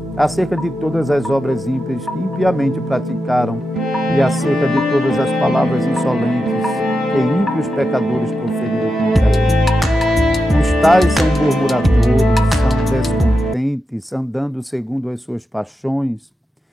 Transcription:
Already playing: A1 C3 E3 A3 E4 A4
0.05 cabasa
0.24 closed hi-hat, cabasa
0.40 closed hi-hat, cabasa
0.58 closed hi-hat, low woodblock
0.73 cabasa
0.91 closed hi-hat, cabasa
1.07 closed hi-hat, cabasa
1.25 closed hi-hat, low woodblock
1.40 cabasa
1.58 closed hi-hat, cabasa
1.74 closed hi-hat, cabasa
1.92 closed hi-hat
2.07 cabasa, low woodblock
2.26 cabasa
2.41 closed hi-hat, cabasa
2.60 closed hi-hat
2.75 cabasa
2.93 closed hi-hat, cabasa
3.09 closed hi-hat, cabasa
3.27 closed hi-hat
3.43 cabasa
3.61 closed hi-hat, cabasa
3.76 A3 C4 D4, closed hi-hat, cabasa
3.94 A3, closed hi-hat, low woodblock
4.10 E3
4.28 A3, closed hi-hat
4.43 D4 E4, closed hi-hat, cabasa
4.62 closed hi-hat
4.77 D4, cabasa, low woodblock
4.95 cabasa
5.09 A3 C4, closed hi-hat
5.29 closed hi-hat
5.45 G3
5.62 B3, closed hi-hat
5.78 E4, closed hi-hat, cabasa
5.96 closed hi-hat, low woodblock
6.11 A3, cabasa
6.31 closed hi-hat, cabasa
6.44 A3 C4, closed hi-hat, cabasa
6.64 closed hi-hat, low woodblock
6.80 A4, cabasa
6.98 closed hi-hat
7.13 D4, closed hi-hat, cabasa
7.32 closed hi-hat
7.47 B3, cabasa, low woodblock
7.65 E4, closed hi-hat, cabasa
7.80 A3, closed hi-hat, cabasa
7.98 closed hi-hat
8.14 E3, cabasa
8.32 closed hi-hat, cabasa
8.48 A3, closed hi-hat, cabasa
8.66 A3, closed hi-hat
8.82 E4, cabasa
8.99 A3, closed hi-hat, cabasa
9.15 A1 C3 E3 A3 C4 E4 A4, kick, cabasa
9.33 A3, closed hi-hat, cabasa
9.49 E3, cabasa
9.66 A3, closed hi-hat, cabasa, low woodblock
9.82 E4, kick, clap, cabasa
10.01 closed hi-hat, cabasa, low woodblock
10.16 D4, udu, cabasa
10.34 closed hi-hat, cabasa
10.50 A3 D4, kick, cabasa
10.68 udu, cabasa
10.83 G3, cabasa
11.02 closed hi-hat, udu, cabasa
11.17 C4 E4, kick, clap, cabasa
11.35 closed hi-hat, cabasa
11.51 cabasa
11.69 closed hi-hat, cabasa
11.84 A1 A3 B3, kick, cabasa
12.03 closed hi-hat, cabasa
12.19 A3 A4, cabasa
12.37 closed hi-hat, cabasa, low woodblock
12.52 D4, kick, clap, cabasa
12.71 closed hi-hat, cabasa
12.86 B3, cabasa
13.04 E4, closed hi-hat, cabasa
13.20 A3, kick, cabasa
13.38 cabasa

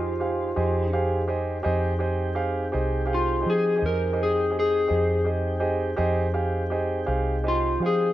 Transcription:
Already playing: F2 D#4 F4 G4 G#4 C5 D#5
0.20 G4 G#4 C5 F5
0.56 F2 G4 G#4 C5 D#5
0.93 G4 G#4 C5 F5
1.28 G4 G#4 C5 D#5
1.63 F2 C4 D#4 G4 G#4 C5 D#5 G5
1.99 G4 G#4 C5 D#5
2.35 G4 G#4 C5 F5
2.72 C2 G4 G#4 C5 D#5
3.06 G4 G#4 C5 F5
3.14 F4
3.40 G4 G#4 C5 D#5
3.46 F3 G#4
3.76 G4 G#4 C5 D#5
3.82 F2 A#4
4.13 G4 G#4 C5 D#5
4.23 G#4
4.50 G4 G#4 C5 D#5
4.60 G#4
4.88 F2 G4 G#4 C5 D#5
5.24 G4 G#4 C5 D#5
5.60 G4 G#4 C5 D#5
5.97 F2 C4 D#4 G4 G#4 C5 D#5 G5
6.34 G4 G#4 C5 F5
6.70 G4 G#4 C5 D#5
7.06 C2 G4 G#4 C5 F5
7.44 G4 G#4 C5 D#5
7.48 F4
7.80 F3 G4 G#4 C5 F5
7.86 G#4

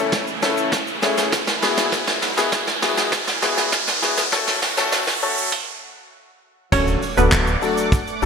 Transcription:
Already playing: C#3 E3 A3 C#4 E4 A4, riser
0.12 kick, snare, closed hi-hat, shaker
0.27 closed hi-hat, shaker
0.42 A3 C#4 E4 A4, snare, open hi-hat, shaker
0.57 closed hi-hat, shaker
0.72 kick, snare, closed hi-hat, shaker
0.87 closed hi-hat, shaker
1.02 A3 C#4 E4 G#4, snare, open hi-hat, shaker
1.17 snare, closed hi-hat, shaker
1.32 kick, snare, closed hi-hat, shaker
1.47 snare, closed hi-hat, shaker
1.62 B2 F#3 G#3 B3 E4 F#4 G#4, snare, open hi-hat, shaker
1.77 snare, closed hi-hat, shaker
1.92 kick, snare, closed hi-hat, shaker
2.07 snare, closed hi-hat, shaker
2.22 snare, open hi-hat, shaker
2.37 B3 E4 F#4 G#4, snare, closed hi-hat, shaker
2.52 kick, snare, closed hi-hat, shaker
2.67 snare, shaker
2.82 B3 E4 F#4 G#4, snare, open hi-hat, shaker
2.97 snare, closed hi-hat, shaker
3.12 kick, snare, closed hi-hat, shaker
3.27 snare, closed hi-hat, shaker
3.42 B3 E4 F#4 G#4, snare, open hi-hat, shaker
3.57 snare, closed hi-hat, shaker
3.72 kick, snare, closed hi-hat, shaker
3.87 snare, closed hi-hat, shaker
4.02 B3 E4 F#4 G#4, snare, open hi-hat, shaker
4.17 snare, closed hi-hat, shaker
4.32 C#3 A3 C#4 F#4 A4, kick, snare, closed hi-hat, shaker
4.47 snare, shaker
4.62 snare, open hi-hat, shaker
4.77 A3 C#4 F#4 A4, snare, closed hi-hat, shaker
4.92 snare, closed hi-hat, shaker
5.07 snare, shaker
5.22 A3 C#4 F#4 A4, open hi-hat, shaker
5.37 closed hi-hat, shaker
5.52 kick, crash
6.72 D1 F#3 A3 C#4 D4 F#4 A4 C#5 D5 F#5 D6, kick, crash, impact
6.87 closed hi-hat, shaker
7.02 open hi-hat, shaker
7.17 D1 F#3 A3 B3 D4 F#4 A4 B4, closed hi-hat, shaker
7.32 D1, kick, clap, closed hi-hat, shaker
7.47 closed hi-hat, shaker
7.62 F#3 A3 D4 F#4 A4, open hi-hat, shaker
7.77 closed hi-hat, shaker
7.92 kick, closed hi-hat, shaker
8.07 closed hi-hat, shaker
8.22 F#3 A3, open hi-hat, shaker

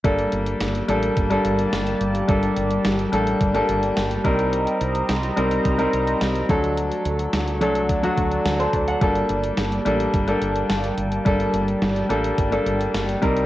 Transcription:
0.04 G1 G3 A#3 D4 G4 A4 D5 A5, kick, closed hi-hat
0.19 closed hi-hat
0.32 G1, closed hi-hat
0.47 closed hi-hat
0.61 G1, snare, closed hi-hat
0.75 closed hi-hat
0.88 A1 G3 A#3 D4 A4, closed hi-hat
1.03 closed hi-hat
1.17 G1, kick, closed hi-hat
1.30 G3 A#3 D4 A4, closed hi-hat
1.45 G1, closed hi-hat
1.59 closed hi-hat
1.73 G1, snare, closed hi-hat
1.87 closed hi-hat
2.01 G1, closed hi-hat
2.15 closed hi-hat
2.28 G1 G3 A#3 D4 A4, kick, closed hi-hat
2.43 closed hi-hat
2.56 G1, closed hi-hat
2.71 closed hi-hat
2.85 G1, snare, closed hi-hat
2.99 closed hi-hat
3.12 A1 G3 A#3 D4 A4, closed hi-hat
3.27 closed hi-hat
3.41 G1, kick, closed hi-hat
3.54 G3 A#3 D4 A4, closed hi-hat
3.69 G1, closed hi-hat
3.83 closed hi-hat
3.97 G1, snare, closed hi-hat
4.11 closed hi-hat
4.24 C2 G3 C4 D#4 A#4 C5 D#5 A#5, kick, closed hi-hat
4.39 closed hi-hat
4.53 closed hi-hat
4.67 closed hi-hat
4.81 C2, closed hi-hat
4.95 closed hi-hat
5.09 C2, snare, closed hi-hat
5.23 closed hi-hat
5.36 C2 G3 C4 D#4 A#4, closed hi-hat
5.51 closed hi-hat
5.65 C2, kick, closed hi-hat
5.78 G3 C4 D#4 A#4, closed hi-hat
5.93 C2, closed hi-hat
6.07 closed hi-hat
6.21 C2, snare, closed hi-hat
6.35 closed hi-hat
6.49 D2 F#3 A3 D4 F#4 A4 D5 A5, kick, closed hi-hat
6.64 closed hi-hat
6.77 closed hi-hat
6.92 closed hi-hat
7.05 D2, closed hi-hat
7.19 closed hi-hat
7.33 D2, snare, closed hi-hat
7.48 closed hi-hat
7.61 C2 F#3 A3 D4 A4, closed hi-hat
7.75 closed hi-hat
7.89 D2, kick, closed hi-hat
8.03 F#3 A3 D4 F#4, closed hi-hat
8.18 D2, kick, closed hi-hat
8.32 closed hi-hat
8.45 D2 D5, snare, closed hi-hat
8.60 A4 C5, closed hi-hat
8.73 D2 D5, kick, closed hi-hat
8.88 D5 F#5, closed hi-hat
9.01 G1 G3 A#3 D4 G4 A4, kick, closed hi-hat
9.15 closed hi-hat
9.29 G1, closed hi-hat
9.44 closed hi-hat
9.57 G1, snare, closed hi-hat
9.72 closed hi-hat
9.85 A1 G3 A#3 D4 A4, closed hi-hat
10.00 closed hi-hat
10.14 G1, kick, closed hi-hat
10.28 G3 A#3 D4 A4, closed hi-hat
10.42 G1, closed hi-hat
10.56 closed hi-hat
10.70 G1, snare, closed hi-hat
10.84 closed hi-hat
10.98 G1, closed hi-hat
11.12 closed hi-hat
11.25 G1 G3 A#3 D4 A4, kick, closed hi-hat
11.40 closed hi-hat
11.54 G1, closed hi-hat
11.68 closed hi-hat
11.82 G1, snare, closed hi-hat
11.96 closed hi-hat
12.09 A1 G3 A#3 D4 A4, closed hi-hat
12.24 closed hi-hat
12.38 G1, kick, closed hi-hat
12.52 G3 A#3 D4 A4, closed hi-hat
12.66 G1, closed hi-hat
12.81 closed hi-hat
12.94 G1, snare, closed hi-hat
13.09 closed hi-hat
13.22 C2 G3 C4 D#4 A#4 C5 D#5 A#5, kick, closed hi-hat
13.36 closed hi-hat

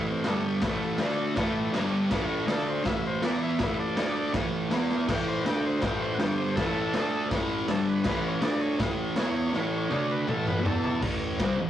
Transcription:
Already playing: A2 E3 A3
0.10 C4
0.24 G2 D3 G3 A3, snare, open hi-hat
0.46 G3
0.62 A2 E3 A3, kick, snare, open hi-hat
0.98 D3 A3 D4, snare, open hi-hat
1.36 A2 E3 A3, kick, snare, open hi-hat
1.73 G2 D3 G3, snare, open hi-hat
2.11 A2 E3 A3, kick, snare, crash
2.47 D3 A3 D4 G#4, snare, open hi-hat
2.51 A4
2.69 C5
2.84 A2 E3 A3 E5, kick, snare, open hi-hat
3.07 C5
3.23 E3 B3 E4 D5, snare, open hi-hat
3.43 E5
3.59 A2 E3 A3, kick, snare, open hi-hat
3.80 D5
3.96 D3 A3 D4, snare, open hi-hat
4.34 A2 E3 A3, kick, snare, open hi-hat
4.70 E3 B3 E4, snare, open hi-hat
4.90 snare
5.08 A2 E3 A3 G5, kick, snare, crash
5.28 C5
5.44 D3 A3 D4 F#5 G5, snare, open hi-hat
5.65 C5
5.82 A2 E3 A3 G5, kick, snare, open hi-hat
6.01 C5
6.14 F#5
6.19 G2 D3 G3 G5, snare, open hi-hat
6.37 C5
6.56 A2 E3 A3 A4, kick, snare, open hi-hat
6.94 D3 A3 D4, snare, open hi-hat
7.31 A2 E3 A3, kick, snare, open hi-hat
7.67 G2 D3 G3 A4, snare, open hi-hat
7.89 B4
8.04 A2 E3 A3, kick, snare, crash
8.27 C#5
8.42 D3 A3 D4 D5, snare, open hi-hat
8.61 C#5
8.79 A2 E3 A3, kick, snare, open hi-hat
9.16 E3 B3 E4 C#5, snare, open hi-hat
9.53 A2 E3 A3 C#5, snare
9.89 D3 A3 D4, high tom
10.11 B4
10.27 A2 E3 A3 A4, mid tom
10.47 B4, mid tom
10.65 E3 B3 E4 A4, floor tom
10.84 A4, floor tom
11.01 A2 E3 A3, kick, crash
11.40 C3 G3 C4, kick, snare, crash
11.57 A2 E3

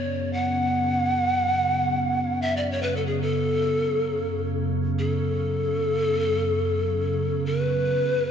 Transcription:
Already playing: F#2 C#3 B3 C#5
0.33 F#5
2.42 E5
2.57 D5
2.72 C#5
2.83 B4
2.96 A4
3.07 G#4
3.22 A4
4.99 A4
7.46 B4

